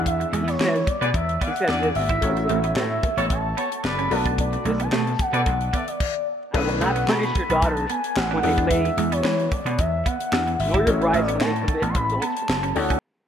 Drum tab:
CC |----------------|----------------|------------x---|x---------------|
HH |xxxx-xxxxxxx-xox|xxxx--xxx-xx-xox|xxxx-xxxxxxx----|-xxx-xxxxxxx--ox|
CP |----x-------x---|----x-------x---|----x-----------|----x-------x---|
SD |----o-------o---|----o-------o---|----o-----------|----o-------o---|
BD |o-----o-o-o----o|o-----o-o------o|o-----o-o-o-o---|o-----o-o------o|

CC |----------------|----------------|
HH |xxxx-xxxx-xx-xox|xxxx-xxxxxxx-xox|
CP |----x-------x---|----x-------x---|
SD |----o-------o---|----o-------o---|
BD |o-----o-o-o----o|o-----o-o------o|